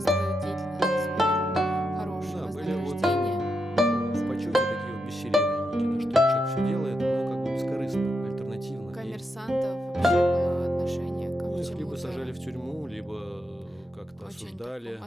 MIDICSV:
0, 0, Header, 1, 3, 480
1, 0, Start_track
1, 0, Key_signature, -1, "major"
1, 0, Tempo, 746269
1, 33, Time_signature, 4, 2, 24, 8
1, 2914, Tempo, 800000
1, 3874, Tempo, 862069
1, 4354, Tempo, 921659
1, 4834, Tempo, 1013514
1, 5314, Tempo, 1111111
1, 5794, Tempo, 1149425
1, 7690, End_track
2, 0, Start_track
2, 0, Title_t, "Five-string banjo"
2, 0, Program_c, 0, 105
2, 47, Note_on_c, 0, 74, 84
2, 526, Note_off_c, 0, 74, 0
2, 529, Note_on_c, 0, 72, 77
2, 767, Note_off_c, 0, 72, 0
2, 769, Note_on_c, 0, 69, 72
2, 1004, Note_on_c, 0, 66, 54
2, 1007, Note_off_c, 0, 69, 0
2, 1688, Note_off_c, 0, 66, 0
2, 1953, Note_on_c, 0, 65, 61
2, 2432, Note_on_c, 0, 74, 74
2, 2443, Note_off_c, 0, 65, 0
2, 2923, Note_off_c, 0, 74, 0
2, 2925, Note_on_c, 0, 72, 71
2, 3397, Note_off_c, 0, 72, 0
2, 3399, Note_on_c, 0, 74, 73
2, 3888, Note_off_c, 0, 74, 0
2, 3890, Note_on_c, 0, 76, 75
2, 5302, Note_off_c, 0, 76, 0
2, 5797, Note_on_c, 0, 77, 61
2, 7690, Note_off_c, 0, 77, 0
2, 7690, End_track
3, 0, Start_track
3, 0, Title_t, "Nylon-string guitar"
3, 0, Program_c, 1, 24
3, 32, Note_on_c, 1, 42, 55
3, 272, Note_on_c, 1, 50, 42
3, 510, Note_on_c, 1, 54, 50
3, 754, Note_on_c, 1, 57, 50
3, 987, Note_off_c, 1, 50, 0
3, 995, Note_on_c, 1, 50, 42
3, 1442, Note_off_c, 1, 54, 0
3, 1682, Note_off_c, 1, 57, 0
3, 1710, Note_on_c, 1, 54, 45
3, 1919, Note_off_c, 1, 42, 0
3, 1922, Note_off_c, 1, 50, 0
3, 1940, Note_off_c, 1, 54, 0
3, 1944, Note_on_c, 1, 43, 53
3, 2184, Note_on_c, 1, 50, 42
3, 2422, Note_on_c, 1, 58, 51
3, 2664, Note_on_c, 1, 62, 49
3, 2905, Note_off_c, 1, 50, 0
3, 2913, Note_on_c, 1, 50, 44
3, 3358, Note_off_c, 1, 58, 0
3, 3600, Note_off_c, 1, 62, 0
3, 3631, Note_on_c, 1, 58, 43
3, 3850, Note_off_c, 1, 43, 0
3, 3850, Note_off_c, 1, 50, 0
3, 3870, Note_off_c, 1, 58, 0
3, 3875, Note_on_c, 1, 48, 54
3, 4118, Note_on_c, 1, 55, 42
3, 4357, Note_on_c, 1, 60, 50
3, 4595, Note_on_c, 1, 64, 46
3, 4836, Note_off_c, 1, 55, 0
3, 4842, Note_on_c, 1, 55, 43
3, 5296, Note_off_c, 1, 60, 0
3, 5534, Note_off_c, 1, 64, 0
3, 5553, Note_on_c, 1, 60, 37
3, 5754, Note_on_c, 1, 41, 44
3, 5764, Note_off_c, 1, 48, 0
3, 5769, Note_on_c, 1, 48, 41
3, 5781, Note_off_c, 1, 55, 0
3, 5787, Note_on_c, 1, 57, 36
3, 5789, Note_off_c, 1, 60, 0
3, 5802, Note_on_c, 1, 60, 40
3, 5819, Note_on_c, 1, 65, 43
3, 5833, Note_on_c, 1, 72, 51
3, 7690, Note_off_c, 1, 41, 0
3, 7690, Note_off_c, 1, 48, 0
3, 7690, Note_off_c, 1, 57, 0
3, 7690, Note_off_c, 1, 60, 0
3, 7690, Note_off_c, 1, 65, 0
3, 7690, Note_off_c, 1, 72, 0
3, 7690, End_track
0, 0, End_of_file